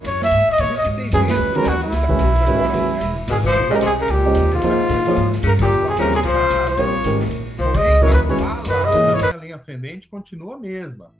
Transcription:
0.04 F#2 C#5, hi-hat pedal, ride
0.21 E5, snare, ride
0.31 G#2, ride
0.48 D#5, muted upright bass stroke
0.58 A#2 C#5, hi-hat pedal, ride
0.75 D#5, ride
0.84 G#2, ride
1.12 F#2 D#3 G#3 C#4 F#4 G#4 B4, hi-hat pedal, ride
1.28 B4, snare, ride
1.39 E2
1.55 D#3 G#3 C#4 F#4 A#4 B4, ride
1.65 D#2 F#4, hi-hat pedal, ride
1.82 E4, ride
1.92 C#2, snare, ride
2.09 D#3 G#3 C#4 F#4 B4, kick
2.19 B1, hi-hat pedal, ride
2.36 ride
2.46 G#1 D#3 G#3 C#4 F#4 B4, ride
2.63 muted upright bass stroke, snare
2.73 F#1 D#3 G#3 C#4 F#4 B4, hi-hat pedal, ride
3.00 E1, ride
3.28 G#1 B2 G#4, hi-hat pedal, ride
3.44 F3 C5, kick
3.54 A#1, ride
3.70 C#3 G#3 C#4 G4 C5 D#5
3.74 A#4
3.81 C2 C3, hi-hat pedal, ride
3.86 G#4
4.00 C#3 A#4
4.08 C#2 A#2 G4, ride
4.25 G#3 C#4 G4 C5 D#5
4.35 D#2, hi-hat pedal, ride
4.51 G#2 F4, ride
4.62 F2 F3 A#3 D#4 G#4 C5, ride
4.79 muted upright bass stroke
4.89 A#2, hi-hat pedal, ride
5.06 F3 A#3 D#4 G#4 C#5, ride
5.16 G#2, ride
5.32 snare
5.43 G2 C#3, hi-hat pedal, ride
5.47 A#4
5.59 A#2 G4, kick, ride
5.70 F2
5.87 C3 G#4
5.97 D#2 C#3 G3 C4 F4 A#4 C#5, hi-hat pedal, ride
6.13 C3 G#4, ride
6.23 C#2 F3, ride
6.27 C5
6.50 C2, hi-hat pedal, ride
6.67 F3 C#5, ride
6.77 A#1 G3 C4 F4 A#4 C#5, ride
7.04 G#1 D#3 G#3 C#4 G4 A#4, hi-hat pedal, ride
7.21 snare, ride
7.31 A#1, ride
7.58 C2 F3 C5, hi-hat pedal
7.74 G#3 D#5, kick, ride
7.86 C#2
8.01 C#3 E3 F#3 B3 E4 A#4 C#5, kick
8.11 D#2 D#3 B4, hi-hat pedal, ride
8.29 D#3 E3 G#3 C#4 F#4 B4 C#5
8.38 E2, ride
8.65 F#2 D#3, hi-hat pedal, ride
8.69 B4
8.81 D#5, ride
8.86 G#3
8.92 G#2 E3 A#3 D#4 G#4 C#5, ride
9.08 E3, ride
9.14 C#5
9.19 F#2 D#3 B4, hi-hat pedal, ride

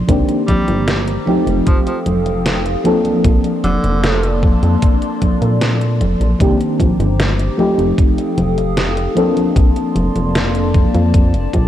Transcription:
0.07 C2 D#3 A#3 C4 D4 G4 C5 A#5 D6, kick, closed hi-hat
0.29 closed hi-hat
0.48 A#1 G3, kick, closed hi-hat, high conga
0.68 G1, closed hi-hat, high conga
0.88 snare, closed hi-hat, high conga
1.08 closed hi-hat
1.26 F3 A3 C4 D#4 G4 A4 F5 G5 D#6, high conga
1.47 F1, closed hi-hat, high conga
1.66 F3, kick, closed hi-hat, high conga
1.86 F3, closed hi-hat
2.06 F1, closed hi-hat, high conga
2.26 closed hi-hat, high conga
2.46 snare, closed hi-hat, high conga
2.66 closed hi-hat
2.84 F3 A#3 C4 D4 A4 D5 A5 C6, closed hi-hat, high conga
3.05 closed hi-hat, high conga
3.24 A#1, kick, closed hi-hat, high conga
3.44 closed hi-hat
3.64 F1 D3, closed hi-hat, high conga
3.84 F1, closed hi-hat, high conga
4.04 snare, closed hi-hat
4.23 closed hi-hat
4.43 kick, high conga
4.63 F2, closed hi-hat, high conga
4.82 kick, closed hi-hat, high conga
5.02 closed hi-hat
5.22 kick, closed hi-hat, high conga
5.42 A#2, closed hi-hat, high conga
5.61 snare, closed hi-hat, high conga
5.81 closed hi-hat
6.01 F1, closed hi-hat, high conga
6.20 A#1, closed hi-hat, high conga
6.39 C2 D#3 A#3 C4 D4 G4 C5 A#5 D6, kick, closed hi-hat, high conga
6.61 closed hi-hat
6.80 A#1, kick, closed hi-hat, high conga
6.99 G1, closed hi-hat, high conga
7.20 snare, closed hi-hat, high conga
7.39 closed hi-hat
7.57 F3 A3 C4 D#4 G4 A4 F5 G5 D#6, high conga
7.78 F1, closed hi-hat, high conga
7.98 kick, closed hi-hat, high conga
8.18 closed hi-hat
8.38 F1, closed hi-hat, high conga
8.58 closed hi-hat, high conga
8.77 snare, closed hi-hat, high conga
8.97 closed hi-hat
9.15 F3 A#3 C4 D4 A4 D5 A5 C6, closed hi-hat, high conga
9.37 closed hi-hat, high conga
9.56 A#1, kick, closed hi-hat, high conga
9.76 closed hi-hat
9.95 F1, closed hi-hat, high conga
10.15 F1, closed hi-hat, high conga
10.35 snare, closed hi-hat, high conga
10.55 closed hi-hat
10.74 D6, kick, closed hi-hat, high conga
10.94 F2, closed hi-hat, high conga
11.14 kick, closed hi-hat, high conga
11.34 F1, closed hi-hat
11.53 A#1, kick, closed hi-hat, high conga

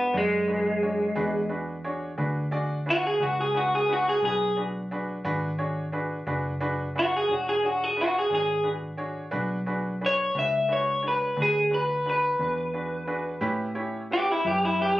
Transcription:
Already playing: G#2 B3
0.13 F#2 D4 F#4 G#4 D5
0.17 G#3
0.47 D4 F#4 G#4 B4
0.82 D4 F#4 G#4 C#5
1.15 E2 D4 F#4 G#4 B4
1.49 D4 F#4 G#4 B4
1.84 D4 F#4 G#4 C#5
2.18 D2 D4 F#4 G#4 B4
2.51 D4 F#4 G#4 D5
2.86 D4 F#4 G#4 B4
2.90 F#4
3.07 G#4
3.19 C#2 D4 F#4 G#4 B4
3.41 G#4
3.54 D4 F#4 G#4 B4
3.75 G#4
3.89 D4 F#4 G#4 B4
3.93 F#4
4.09 G#4
4.22 B1 D4 F#4 G#4 B4
4.57 D4 F#4 G#4 B4
4.91 D4 F#4 G#4 B4
5.25 G#1 D4 F#4 G#4 B4
5.58 D4 F#4 G#4 C#5
5.92 D4 F#4 G#4 B4
6.27 F#1 D4 F#4 G#4 B4
6.61 D4 F#4 G#4 B4
6.96 D4 F#4 G#4 B4
7.17 G#4
7.28 E1 D4 F#4 G#4 C#5
7.33 F#4
7.49 G#4
7.62 D4 F#4 G#4 C#5
7.84 G#4
7.97 D4 F#4 G#4 B4
8.01 F#4
8.19 G#4
8.30 G#1 D4 F#4 G#4 C#5
8.35 G#4
8.63 D4 F#4 G#4 B4
8.97 D4 F#4 G#4 C#5
9.31 B1 D4 F#4 G#4 B4
9.66 D4 F#4 G#4 B4
10.01 D4 F#4 G#4 B4
10.06 C#5
10.35 C#2 D4 F#4 G#4 B4
10.39 E5
10.68 D4 F#4 G#4 B4
10.73 C#5
11.02 D4 F#4 G#4 C#5
11.08 B4
11.36 D2 D4 F#4 G#4 B4
11.42 G#4
11.71 D4 F#4 G#4 B4
12.06 D4 F#4 G#4 B4
12.10 B4
12.39 E2 D4 F#4 G#4 B4
12.74 D4 F#4 G#4 B4
13.07 D4 F#4 G#4 B4
13.41 A2 C#4 E4 G4 B4
13.75 C#4 E4 G4 C#5
14.11 C#4 E4 G4 B4
14.32 E4
14.45 F#2 C#4 E4 G4 B4
14.65 E4
14.79 C#4 E4 G4 B4

